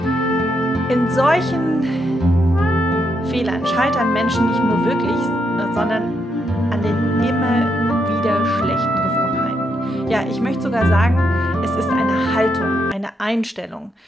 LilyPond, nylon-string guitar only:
\new Staff \with { instrumentName = "Nylon-string guitar" } { \clef bass \time 3/4 \key f \major \tempo 4 = 84 c8 a8 c8 g8 c'4 | f,8 c8 a4 c'4 | bes,8 f8 d'4 f'4 | g,8 d8 bes4 d'4 |
c8 g8 e'4 g'4 | f,8 c8 a8 c'8 a4 | }